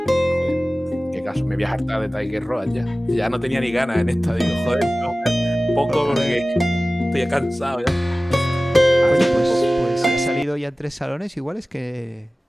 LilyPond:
<<
  \new Staff \with { instrumentName = "Steel-string acoustic guitar" } { \time 6/8 \key f \minor \tempo 4. = 46 c''2 r4 | r2 ees''8 f''8 | ees''8. des''16 ees''8 f''4 r8 | r8 des''8 c''4. f''8 | }
  \new Staff \with { instrumentName = "French horn" } { \time 6/8 \key f \minor r2. | r2. | r2. | f'2. | }
  \new Staff \with { instrumentName = "Felt piano" } { \time 6/8 \key f \minor <f c' ees'>8 ees'8 c'8 ees'8 c'8 ees'8 | bes8 f'8 bes8 f'8 bes8 f'8 | bes8 f'8 bes8 f'8 bes8 f'8 | f8 c8 aes'8 c'8 aes'8 c'8 | }
  \new Staff \with { instrumentName = "Fingered electric bass" } { \clef bass \time 6/8 \key f \minor f,,4. c,4. | bes,,4. f,4. | bes,,4. f,4. | f,4. c,4. | }
  \new DrumStaff \with { instrumentName = "Drums" } \drummode { \time 6/8 r4. r4. | r4. r4. | r4. r4. | <cymc bd>8 cymr8 <bd cymr>8 <cymr sn>8 cymr8 cymr8 | }
>>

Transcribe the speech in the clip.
Y joder, qué caso, me voy a hartar de Tiger Road ya. Ya no tenía ni ganas en esta, digo, joder, voy a jugar poco porque estoy cansado ya. Así Coño, pues, poco- pues si ha salido ya en tres salones, igual es que